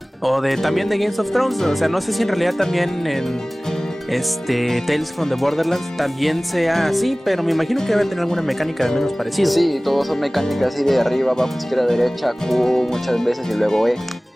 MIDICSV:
0, 0, Header, 1, 2, 480
1, 0, Start_track
1, 0, Key_signature, -2, "minor"
1, 0, Tempo, 515464
1, 520, Time_signature, 4, 2, 24, 8
1, 13222, End_track
2, 0, Start_track
2, 0, Title_t, "Twelve-string acoustic guitar"
2, 0, Program_c, 0, 25
2, 511, Note_on_c, 0, 43, 78
2, 519, Note_on_c, 0, 50, 70
2, 523, Note_on_c, 0, 55, 82
2, 528, Note_on_c, 0, 58, 77
2, 530, Note_on_c, 0, 62, 81
2, 533, Note_on_c, 0, 67, 85
2, 740, Note_off_c, 0, 67, 0
2, 751, Note_off_c, 0, 62, 0
2, 751, Note_on_c, 0, 67, 46
2, 755, Note_off_c, 0, 43, 0
2, 760, Note_off_c, 0, 50, 0
2, 761, Note_off_c, 0, 58, 0
2, 762, Note_off_c, 0, 55, 0
2, 763, Note_on_c, 0, 62, 49
2, 773, Note_on_c, 0, 58, 46
2, 777, Note_on_c, 0, 55, 39
2, 972, Note_off_c, 0, 55, 0
2, 983, Note_on_c, 0, 55, 52
2, 989, Note_off_c, 0, 58, 0
2, 996, Note_off_c, 0, 67, 0
2, 998, Note_off_c, 0, 62, 0
2, 1000, Note_on_c, 0, 58, 59
2, 1009, Note_on_c, 0, 62, 63
2, 1016, Note_on_c, 0, 67, 60
2, 1213, Note_off_c, 0, 67, 0
2, 1224, Note_on_c, 0, 67, 55
2, 1228, Note_off_c, 0, 62, 0
2, 1232, Note_off_c, 0, 55, 0
2, 1237, Note_off_c, 0, 58, 0
2, 1239, Note_on_c, 0, 62, 52
2, 1248, Note_on_c, 0, 58, 46
2, 1251, Note_on_c, 0, 55, 45
2, 1470, Note_off_c, 0, 55, 0
2, 1473, Note_off_c, 0, 67, 0
2, 1475, Note_on_c, 0, 43, 79
2, 1476, Note_off_c, 0, 58, 0
2, 1480, Note_off_c, 0, 62, 0
2, 1482, Note_on_c, 0, 50, 83
2, 1482, Note_on_c, 0, 55, 75
2, 1487, Note_on_c, 0, 58, 77
2, 1491, Note_on_c, 0, 62, 87
2, 1494, Note_on_c, 0, 67, 86
2, 1696, Note_off_c, 0, 67, 0
2, 1706, Note_off_c, 0, 62, 0
2, 1707, Note_on_c, 0, 67, 51
2, 1717, Note_off_c, 0, 58, 0
2, 1717, Note_on_c, 0, 62, 49
2, 1718, Note_off_c, 0, 43, 0
2, 1722, Note_off_c, 0, 50, 0
2, 1722, Note_off_c, 0, 55, 0
2, 1728, Note_on_c, 0, 58, 43
2, 1738, Note_on_c, 0, 55, 41
2, 1942, Note_off_c, 0, 55, 0
2, 1950, Note_off_c, 0, 58, 0
2, 1953, Note_on_c, 0, 55, 55
2, 1955, Note_off_c, 0, 67, 0
2, 1960, Note_off_c, 0, 62, 0
2, 1961, Note_on_c, 0, 58, 60
2, 1976, Note_on_c, 0, 62, 67
2, 1983, Note_on_c, 0, 67, 72
2, 2183, Note_off_c, 0, 67, 0
2, 2194, Note_on_c, 0, 67, 55
2, 2196, Note_off_c, 0, 62, 0
2, 2198, Note_off_c, 0, 55, 0
2, 2202, Note_off_c, 0, 58, 0
2, 2207, Note_on_c, 0, 62, 48
2, 2219, Note_on_c, 0, 58, 46
2, 2221, Note_on_c, 0, 55, 42
2, 2435, Note_off_c, 0, 55, 0
2, 2435, Note_on_c, 0, 51, 78
2, 2437, Note_off_c, 0, 58, 0
2, 2438, Note_off_c, 0, 67, 0
2, 2439, Note_on_c, 0, 53, 85
2, 2442, Note_off_c, 0, 62, 0
2, 2446, Note_on_c, 0, 63, 83
2, 2448, Note_on_c, 0, 58, 82
2, 2450, Note_on_c, 0, 67, 76
2, 2658, Note_off_c, 0, 67, 0
2, 2669, Note_on_c, 0, 67, 51
2, 2674, Note_off_c, 0, 63, 0
2, 2679, Note_off_c, 0, 51, 0
2, 2681, Note_off_c, 0, 53, 0
2, 2685, Note_off_c, 0, 58, 0
2, 2685, Note_on_c, 0, 63, 46
2, 2703, Note_on_c, 0, 58, 47
2, 2907, Note_off_c, 0, 58, 0
2, 2911, Note_on_c, 0, 53, 51
2, 2916, Note_off_c, 0, 67, 0
2, 2919, Note_on_c, 0, 58, 56
2, 2921, Note_off_c, 0, 63, 0
2, 2932, Note_on_c, 0, 63, 55
2, 2938, Note_on_c, 0, 67, 59
2, 3143, Note_off_c, 0, 67, 0
2, 3154, Note_on_c, 0, 67, 54
2, 3157, Note_off_c, 0, 53, 0
2, 3161, Note_off_c, 0, 58, 0
2, 3163, Note_off_c, 0, 63, 0
2, 3174, Note_on_c, 0, 63, 46
2, 3186, Note_on_c, 0, 58, 48
2, 3392, Note_on_c, 0, 51, 78
2, 3395, Note_off_c, 0, 58, 0
2, 3398, Note_off_c, 0, 63, 0
2, 3399, Note_off_c, 0, 67, 0
2, 3400, Note_on_c, 0, 53, 82
2, 3406, Note_on_c, 0, 58, 84
2, 3409, Note_on_c, 0, 63, 83
2, 3412, Note_on_c, 0, 67, 87
2, 3623, Note_off_c, 0, 67, 0
2, 3634, Note_on_c, 0, 67, 60
2, 3638, Note_off_c, 0, 51, 0
2, 3641, Note_off_c, 0, 63, 0
2, 3642, Note_off_c, 0, 53, 0
2, 3645, Note_off_c, 0, 58, 0
2, 3652, Note_on_c, 0, 63, 52
2, 3667, Note_on_c, 0, 58, 38
2, 3875, Note_off_c, 0, 58, 0
2, 3876, Note_on_c, 0, 53, 55
2, 3879, Note_off_c, 0, 67, 0
2, 3886, Note_on_c, 0, 58, 61
2, 3888, Note_off_c, 0, 63, 0
2, 3900, Note_on_c, 0, 63, 66
2, 3906, Note_on_c, 0, 67, 64
2, 4110, Note_off_c, 0, 67, 0
2, 4120, Note_off_c, 0, 53, 0
2, 4121, Note_on_c, 0, 67, 53
2, 4124, Note_off_c, 0, 63, 0
2, 4125, Note_off_c, 0, 58, 0
2, 4136, Note_on_c, 0, 63, 44
2, 4150, Note_on_c, 0, 58, 39
2, 4358, Note_on_c, 0, 53, 83
2, 4359, Note_off_c, 0, 58, 0
2, 4362, Note_off_c, 0, 67, 0
2, 4363, Note_on_c, 0, 60, 83
2, 4365, Note_off_c, 0, 63, 0
2, 4369, Note_on_c, 0, 65, 76
2, 4376, Note_on_c, 0, 69, 90
2, 4593, Note_off_c, 0, 69, 0
2, 4601, Note_off_c, 0, 53, 0
2, 4602, Note_off_c, 0, 65, 0
2, 4603, Note_off_c, 0, 60, 0
2, 4604, Note_on_c, 0, 69, 57
2, 4613, Note_on_c, 0, 65, 49
2, 4630, Note_on_c, 0, 60, 45
2, 4830, Note_on_c, 0, 53, 57
2, 4832, Note_off_c, 0, 60, 0
2, 4843, Note_off_c, 0, 65, 0
2, 4843, Note_on_c, 0, 60, 59
2, 4844, Note_off_c, 0, 69, 0
2, 4854, Note_on_c, 0, 65, 64
2, 4861, Note_on_c, 0, 69, 67
2, 5066, Note_off_c, 0, 69, 0
2, 5077, Note_off_c, 0, 53, 0
2, 5077, Note_on_c, 0, 69, 57
2, 5083, Note_off_c, 0, 60, 0
2, 5086, Note_off_c, 0, 65, 0
2, 5097, Note_on_c, 0, 65, 52
2, 5103, Note_on_c, 0, 60, 49
2, 5314, Note_off_c, 0, 60, 0
2, 5318, Note_on_c, 0, 53, 82
2, 5320, Note_off_c, 0, 69, 0
2, 5324, Note_off_c, 0, 65, 0
2, 5325, Note_on_c, 0, 60, 83
2, 5335, Note_on_c, 0, 65, 86
2, 5341, Note_on_c, 0, 69, 87
2, 5552, Note_off_c, 0, 69, 0
2, 5561, Note_off_c, 0, 53, 0
2, 5563, Note_on_c, 0, 69, 50
2, 5564, Note_off_c, 0, 60, 0
2, 5569, Note_off_c, 0, 65, 0
2, 5580, Note_on_c, 0, 65, 45
2, 5591, Note_on_c, 0, 60, 48
2, 5800, Note_on_c, 0, 53, 56
2, 5803, Note_off_c, 0, 69, 0
2, 5805, Note_off_c, 0, 60, 0
2, 5808, Note_off_c, 0, 65, 0
2, 5817, Note_on_c, 0, 60, 62
2, 5819, Note_on_c, 0, 65, 59
2, 5835, Note_on_c, 0, 69, 64
2, 6037, Note_off_c, 0, 69, 0
2, 6041, Note_off_c, 0, 53, 0
2, 6048, Note_on_c, 0, 69, 56
2, 6050, Note_off_c, 0, 60, 0
2, 6051, Note_off_c, 0, 65, 0
2, 6063, Note_on_c, 0, 65, 52
2, 6079, Note_on_c, 0, 60, 44
2, 6274, Note_off_c, 0, 60, 0
2, 6280, Note_on_c, 0, 48, 74
2, 6282, Note_on_c, 0, 55, 79
2, 6285, Note_off_c, 0, 69, 0
2, 6285, Note_on_c, 0, 60, 80
2, 6290, Note_off_c, 0, 65, 0
2, 6294, Note_on_c, 0, 63, 89
2, 6294, Note_on_c, 0, 67, 86
2, 6510, Note_off_c, 0, 67, 0
2, 6521, Note_off_c, 0, 48, 0
2, 6521, Note_on_c, 0, 67, 56
2, 6522, Note_off_c, 0, 55, 0
2, 6524, Note_off_c, 0, 60, 0
2, 6528, Note_off_c, 0, 63, 0
2, 6540, Note_on_c, 0, 63, 52
2, 6552, Note_on_c, 0, 60, 44
2, 6760, Note_on_c, 0, 55, 58
2, 6762, Note_off_c, 0, 67, 0
2, 6765, Note_off_c, 0, 60, 0
2, 6771, Note_off_c, 0, 63, 0
2, 6776, Note_on_c, 0, 60, 51
2, 6782, Note_on_c, 0, 63, 57
2, 6786, Note_on_c, 0, 67, 59
2, 6991, Note_off_c, 0, 67, 0
2, 7001, Note_off_c, 0, 55, 0
2, 7003, Note_on_c, 0, 67, 56
2, 7005, Note_off_c, 0, 63, 0
2, 7009, Note_off_c, 0, 60, 0
2, 7016, Note_on_c, 0, 63, 52
2, 7032, Note_on_c, 0, 60, 46
2, 7239, Note_off_c, 0, 60, 0
2, 7241, Note_on_c, 0, 48, 75
2, 7242, Note_off_c, 0, 67, 0
2, 7244, Note_off_c, 0, 63, 0
2, 7248, Note_on_c, 0, 55, 86
2, 7250, Note_on_c, 0, 60, 79
2, 7255, Note_on_c, 0, 63, 87
2, 7257, Note_on_c, 0, 67, 94
2, 7466, Note_off_c, 0, 67, 0
2, 7478, Note_on_c, 0, 67, 57
2, 7481, Note_off_c, 0, 48, 0
2, 7483, Note_off_c, 0, 63, 0
2, 7485, Note_off_c, 0, 55, 0
2, 7486, Note_off_c, 0, 60, 0
2, 7494, Note_on_c, 0, 63, 47
2, 7508, Note_on_c, 0, 60, 44
2, 7714, Note_on_c, 0, 55, 65
2, 7716, Note_off_c, 0, 60, 0
2, 7720, Note_off_c, 0, 67, 0
2, 7722, Note_off_c, 0, 63, 0
2, 7727, Note_on_c, 0, 60, 68
2, 7734, Note_on_c, 0, 63, 64
2, 7746, Note_on_c, 0, 67, 63
2, 7940, Note_off_c, 0, 67, 0
2, 7951, Note_on_c, 0, 67, 57
2, 7952, Note_off_c, 0, 63, 0
2, 7958, Note_off_c, 0, 55, 0
2, 7963, Note_on_c, 0, 63, 47
2, 7964, Note_off_c, 0, 60, 0
2, 7975, Note_on_c, 0, 60, 43
2, 8196, Note_off_c, 0, 67, 0
2, 8199, Note_on_c, 0, 43, 79
2, 8202, Note_off_c, 0, 63, 0
2, 8203, Note_on_c, 0, 50, 78
2, 8205, Note_off_c, 0, 60, 0
2, 8206, Note_on_c, 0, 55, 72
2, 8209, Note_on_c, 0, 58, 80
2, 8213, Note_on_c, 0, 62, 85
2, 8216, Note_on_c, 0, 67, 90
2, 8427, Note_off_c, 0, 67, 0
2, 8432, Note_off_c, 0, 62, 0
2, 8438, Note_on_c, 0, 67, 56
2, 8440, Note_off_c, 0, 43, 0
2, 8442, Note_off_c, 0, 50, 0
2, 8444, Note_off_c, 0, 55, 0
2, 8444, Note_on_c, 0, 62, 49
2, 8445, Note_off_c, 0, 58, 0
2, 8459, Note_on_c, 0, 58, 44
2, 8468, Note_on_c, 0, 55, 42
2, 8673, Note_off_c, 0, 55, 0
2, 8678, Note_off_c, 0, 58, 0
2, 8679, Note_off_c, 0, 67, 0
2, 8679, Note_on_c, 0, 43, 71
2, 8680, Note_on_c, 0, 50, 70
2, 8682, Note_off_c, 0, 62, 0
2, 8684, Note_on_c, 0, 55, 68
2, 8689, Note_on_c, 0, 58, 76
2, 8694, Note_on_c, 0, 62, 73
2, 8698, Note_on_c, 0, 67, 82
2, 8911, Note_off_c, 0, 67, 0
2, 8920, Note_off_c, 0, 43, 0
2, 8920, Note_off_c, 0, 50, 0
2, 8922, Note_off_c, 0, 55, 0
2, 8922, Note_off_c, 0, 62, 0
2, 8922, Note_on_c, 0, 67, 62
2, 8925, Note_off_c, 0, 58, 0
2, 8933, Note_on_c, 0, 62, 52
2, 8947, Note_on_c, 0, 58, 47
2, 8954, Note_on_c, 0, 55, 46
2, 9147, Note_off_c, 0, 55, 0
2, 9155, Note_off_c, 0, 58, 0
2, 9159, Note_on_c, 0, 55, 62
2, 9161, Note_off_c, 0, 67, 0
2, 9166, Note_on_c, 0, 58, 64
2, 9167, Note_off_c, 0, 62, 0
2, 9178, Note_on_c, 0, 62, 70
2, 9186, Note_on_c, 0, 67, 62
2, 9382, Note_off_c, 0, 67, 0
2, 9393, Note_on_c, 0, 67, 56
2, 9394, Note_off_c, 0, 62, 0
2, 9399, Note_off_c, 0, 55, 0
2, 9403, Note_off_c, 0, 58, 0
2, 9405, Note_on_c, 0, 62, 49
2, 9412, Note_on_c, 0, 58, 47
2, 9421, Note_on_c, 0, 55, 46
2, 9630, Note_off_c, 0, 55, 0
2, 9632, Note_on_c, 0, 43, 77
2, 9635, Note_off_c, 0, 58, 0
2, 9636, Note_off_c, 0, 67, 0
2, 9638, Note_on_c, 0, 50, 76
2, 9641, Note_on_c, 0, 55, 79
2, 9642, Note_off_c, 0, 62, 0
2, 9646, Note_on_c, 0, 58, 86
2, 9653, Note_on_c, 0, 62, 78
2, 9654, Note_on_c, 0, 67, 87
2, 9870, Note_off_c, 0, 67, 0
2, 9876, Note_off_c, 0, 43, 0
2, 9879, Note_off_c, 0, 50, 0
2, 9879, Note_off_c, 0, 62, 0
2, 9880, Note_off_c, 0, 55, 0
2, 9882, Note_on_c, 0, 67, 55
2, 9883, Note_off_c, 0, 58, 0
2, 9890, Note_on_c, 0, 62, 51
2, 9898, Note_on_c, 0, 58, 48
2, 9910, Note_on_c, 0, 55, 49
2, 10115, Note_off_c, 0, 58, 0
2, 10116, Note_on_c, 0, 51, 74
2, 10120, Note_off_c, 0, 67, 0
2, 10121, Note_off_c, 0, 55, 0
2, 10125, Note_off_c, 0, 62, 0
2, 10125, Note_on_c, 0, 53, 87
2, 10126, Note_on_c, 0, 58, 95
2, 10133, Note_on_c, 0, 63, 83
2, 10133, Note_on_c, 0, 67, 94
2, 10342, Note_off_c, 0, 67, 0
2, 10354, Note_on_c, 0, 67, 54
2, 10357, Note_off_c, 0, 51, 0
2, 10362, Note_off_c, 0, 53, 0
2, 10362, Note_off_c, 0, 58, 0
2, 10363, Note_off_c, 0, 63, 0
2, 10374, Note_on_c, 0, 63, 48
2, 10383, Note_on_c, 0, 58, 44
2, 10590, Note_off_c, 0, 58, 0
2, 10590, Note_on_c, 0, 51, 76
2, 10595, Note_off_c, 0, 63, 0
2, 10596, Note_off_c, 0, 67, 0
2, 10599, Note_on_c, 0, 53, 78
2, 10601, Note_on_c, 0, 58, 84
2, 10606, Note_on_c, 0, 63, 75
2, 10616, Note_on_c, 0, 67, 73
2, 10821, Note_off_c, 0, 67, 0
2, 10832, Note_on_c, 0, 67, 54
2, 10834, Note_off_c, 0, 51, 0
2, 10836, Note_off_c, 0, 63, 0
2, 10838, Note_off_c, 0, 53, 0
2, 10839, Note_off_c, 0, 58, 0
2, 10848, Note_on_c, 0, 63, 53
2, 10862, Note_on_c, 0, 58, 49
2, 11065, Note_on_c, 0, 53, 62
2, 11066, Note_off_c, 0, 58, 0
2, 11073, Note_off_c, 0, 63, 0
2, 11075, Note_off_c, 0, 67, 0
2, 11077, Note_on_c, 0, 58, 65
2, 11084, Note_on_c, 0, 63, 69
2, 11093, Note_on_c, 0, 67, 72
2, 11298, Note_off_c, 0, 67, 0
2, 11309, Note_on_c, 0, 67, 54
2, 11311, Note_off_c, 0, 53, 0
2, 11312, Note_off_c, 0, 63, 0
2, 11317, Note_off_c, 0, 58, 0
2, 11323, Note_on_c, 0, 63, 46
2, 11332, Note_on_c, 0, 58, 46
2, 11544, Note_on_c, 0, 51, 81
2, 11545, Note_off_c, 0, 58, 0
2, 11548, Note_off_c, 0, 63, 0
2, 11551, Note_on_c, 0, 53, 74
2, 11553, Note_off_c, 0, 67, 0
2, 11556, Note_on_c, 0, 58, 80
2, 11559, Note_on_c, 0, 63, 79
2, 11570, Note_on_c, 0, 67, 83
2, 11774, Note_off_c, 0, 67, 0
2, 11785, Note_on_c, 0, 67, 61
2, 11789, Note_off_c, 0, 63, 0
2, 11790, Note_off_c, 0, 51, 0
2, 11794, Note_off_c, 0, 53, 0
2, 11797, Note_off_c, 0, 58, 0
2, 11800, Note_on_c, 0, 63, 53
2, 11816, Note_on_c, 0, 58, 46
2, 12031, Note_off_c, 0, 67, 0
2, 12031, Note_on_c, 0, 53, 88
2, 12038, Note_off_c, 0, 58, 0
2, 12038, Note_off_c, 0, 63, 0
2, 12041, Note_on_c, 0, 60, 86
2, 12049, Note_on_c, 0, 65, 86
2, 12052, Note_on_c, 0, 69, 84
2, 12254, Note_off_c, 0, 69, 0
2, 12265, Note_on_c, 0, 69, 59
2, 12269, Note_off_c, 0, 65, 0
2, 12274, Note_off_c, 0, 53, 0
2, 12279, Note_off_c, 0, 60, 0
2, 12280, Note_on_c, 0, 65, 49
2, 12295, Note_on_c, 0, 60, 45
2, 12502, Note_off_c, 0, 60, 0
2, 12507, Note_on_c, 0, 53, 82
2, 12508, Note_off_c, 0, 65, 0
2, 12511, Note_off_c, 0, 69, 0
2, 12513, Note_on_c, 0, 60, 74
2, 12520, Note_on_c, 0, 65, 77
2, 12529, Note_on_c, 0, 69, 76
2, 12734, Note_off_c, 0, 69, 0
2, 12745, Note_on_c, 0, 69, 62
2, 12752, Note_off_c, 0, 53, 0
2, 12754, Note_off_c, 0, 65, 0
2, 12755, Note_off_c, 0, 60, 0
2, 12765, Note_on_c, 0, 65, 54
2, 12779, Note_on_c, 0, 60, 47
2, 12991, Note_off_c, 0, 69, 0
2, 12994, Note_off_c, 0, 60, 0
2, 12997, Note_on_c, 0, 53, 65
2, 13000, Note_off_c, 0, 65, 0
2, 13005, Note_on_c, 0, 60, 63
2, 13015, Note_on_c, 0, 65, 61
2, 13027, Note_on_c, 0, 69, 69
2, 13217, Note_off_c, 0, 69, 0
2, 13222, Note_off_c, 0, 53, 0
2, 13222, Note_off_c, 0, 60, 0
2, 13222, Note_off_c, 0, 65, 0
2, 13222, End_track
0, 0, End_of_file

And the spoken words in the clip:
O de también de Games of Thrones. O sea, no sé si en realidad también en este Tales from the Borderlands también sea así, pero me imagino que debe tener alguna mecánica de menos parecido. Sí, todos son mecánicas así de arriba, abajo, izquierda, derecha, Q muchas veces y luego E.